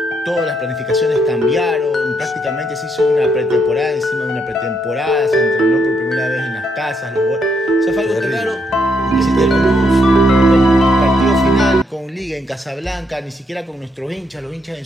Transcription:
Already playing: A4 E5
0.11 G5
0.37 E5
0.90 A4
1.16 G4
1.42 F#4 A4
1.94 F#6
2.20 F#5
2.46 E5
2.98 A4
3.25 G4
3.50 F#4 A4
4.03 F#6
4.29 F#5
4.55 E5
5.07 A4
5.33 G4 D5 A6
5.59 E4 A4
6.12 G6
6.38 G5
6.64 E5
7.16 A4
7.41 G4 D5 A6
7.68 E4 A4
8.20 G6
8.46 G5
8.72 C2 E4 E5 B5 C6
8.99 E4 G4
9.11 C4
9.25 E4 B4
9.38 G4
9.50 E4 D5 F#6
9.64 F#4
9.77 E4 B4
9.90 E4
10.03 D6
10.07 E4
10.16 G4
10.29 C5 E6
10.34 E4
10.42 E4
10.55 F#5
10.62 E4
10.81 E5 C6
10.89 E4
11.08 G4
11.16 E4
11.20 C4
11.34 B4
11.42 E4 G4
11.60 D5 F#6
11.70 E4 F#4

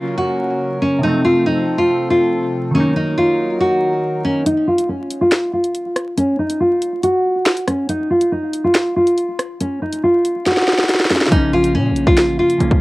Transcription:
Already playing: C#3 F#3 A#3 C#4 F4 A#4, downlifter
0.18 F#4
0.82 C#4
0.99 C3 F3
1.03 F3 A3 C4 D#4 A4
1.07 C4
1.25 F4
1.46 D#4
1.78 F4
2.10 F4
2.71 D#3 F#3 C#4 D#4 A#4
2.77 A#3 D#4
2.96 D#4
3.18 F4
3.60 F#4
4.25 C#4
4.46 D#4, closed hi-hat
4.67 F4
4.78 closed hi-hat
4.89 C#4
5.10 closed hi-hat
5.21 F4
5.32 finger snap, snare, closed hi-hat
5.53 F4
5.64 closed hi-hat
5.75 closed hi-hat
5.96 cross-stick, closed hi-hat
6.17 C#4, closed hi-hat
6.39 D#4
6.50 closed hi-hat
6.60 F4
6.82 closed hi-hat
7.03 F#4, closed hi-hat
7.46 finger snap, snare, closed hi-hat
7.57 closed hi-hat
7.68 C#4, cross-stick, closed hi-hat
7.89 D#4, closed hi-hat
8.10 F4
8.21 closed hi-hat
8.32 D#4
8.53 closed hi-hat
8.64 F4
8.75 finger snap, snare, closed hi-hat
8.96 F4
9.07 closed hi-hat
9.18 closed hi-hat
9.39 cross-stick, closed hi-hat
9.60 C#4, closed hi-hat
9.82 D#4
9.92 closed hi-hat
10.03 F4
10.25 closed hi-hat
10.46 F#4, snare, closed hi-hat
10.52 snare
10.57 snare
10.62 snare
10.68 snare
10.73 snare
10.78 snare
10.84 snare
10.89 snare, closed hi-hat
10.94 snare
11.00 snare
11.05 snare
11.10 C#4, snare, open hi-hat
11.16 snare
11.21 snare
11.27 C#3, snare
11.31 A#1 F3 A#3 D#4, kick, closed hi-hat
11.37 C#4
11.53 F4
11.64 closed hi-hat
11.75 A#2 C#4
11.91 A#1
11.96 closed hi-hat
12.07 A#1 F4, kick
12.17 finger snap, snare, closed hi-hat
12.28 A1
12.39 F4
12.50 closed hi-hat
12.58 A#1 C#3 F3 A#3, closed hi-hat
12.62 C#4
12.71 A#1, kick

